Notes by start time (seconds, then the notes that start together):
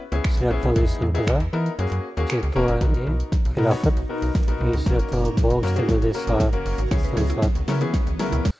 0.12 C#2 B3 C#4 E4 G#4, closed hi-hat
0.24 finger snap, kick, closed hi-hat
0.37 B1, closed hi-hat
0.50 A#1 B3 C#4 E4 G#4
0.63 B1, closed hi-hat
0.76 E2 B3 D#4 E4 G#4, kick, closed hi-hat
0.89 closed hi-hat
1.02 E2
1.14 B3 D#4 E4 G#4, closed hi-hat
1.27 finger snap, kick, closed hi-hat
1.40 E2, closed hi-hat
1.53 E3 B3 D#4 E4 A#4
1.66 closed hi-hat
1.79 F#2 A#3 C#4 F#4 G#4, closed hi-hat
1.92 F#2, closed hi-hat
2.17 D#2 A#3 C#4 F#4 G#4, closed hi-hat
2.30 finger snap, closed hi-hat
2.43 C#2, closed hi-hat
2.55 E1 A#3 C#4 F#4 A#4
2.68 F#1, closed hi-hat
2.81 B1 B2 B3 D#4 F#4 A#4, kick, snare, closed hi-hat
2.94 closed hi-hat
3.07 B1
3.20 closed hi-hat
3.32 kick, snare, closed hi-hat
3.45 B1, closed hi-hat
3.58 B2 B3 D#4 F#4 A#4
3.71 B3 D#4 F#4 C#5, closed hi-hat
3.84 kick, snare, closed hi-hat
3.97 B1, closed hi-hat
4.09 B3 D#4 F#4 A#4
4.22 B1, closed hi-hat
4.35 kick, snare, closed hi-hat
4.48 A#1 B3 D#4 F#4 A#4, closed hi-hat
4.61 B1
4.73 C#2, closed hi-hat
4.86 F#1 C#3 A#3 C#4 F#4 A#4, kick, snare, closed hi-hat, shaker
4.99 closed hi-hat, shaker
5.12 F#1, open hi-hat, shaker
5.25 closed hi-hat, shaker
5.37 kick, snare, closed hi-hat, shaker
5.50 F#1, closed hi-hat, shaker
5.63 F#2 A#3 C#4 F#4 A#4, open hi-hat, shaker
5.76 A#3 C#4 F#4 G#4, closed hi-hat, shaker
5.89 kick, snare, closed hi-hat, shaker
6.01 F#1, closed hi-hat, shaker
6.14 A#3 C#4 F#4 A#4, open hi-hat, shaker
6.27 G#1, closed hi-hat, shaker
6.40 kick, snare, closed hi-hat, shaker
6.53 F#1 A#3 C#4 F#4 A#4, closed hi-hat, shaker
6.66 F#1, open hi-hat, shaker
6.78 G#1, closed hi-hat, shaker
6.91 C#2 C#3 E3 B3 C#4 E4 G#4 C#5, kick, snare, closed hi-hat, shaker
7.04 B4, closed hi-hat, shaker
7.17 C#2 G#4, snare, open hi-hat, shaker
7.30 E4, closed hi-hat, shaker
7.42 C#4, kick, snare, closed hi-hat, shaker
7.55 C#2, closed hi-hat, shaker
7.68 C#3 B3 C#4 E4 A#4, snare, open hi-hat, shaker
7.81 E3 B3 C#4 E4 G#4, closed hi-hat, shaker
7.94 C#5, kick, snare, closed hi-hat, shaker
8.07 C#2, closed hi-hat, shaker
8.19 B3 C#4 E4 G#4 A#4, snare, open hi-hat, shaker
8.32 C#2 E4, closed hi-hat, shaker
8.45 C#4, kick, snare, closed hi-hat, shaker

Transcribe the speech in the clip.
след тази сън каза, че това е хилафът и след това Бог ще даде сар, ще стане сар.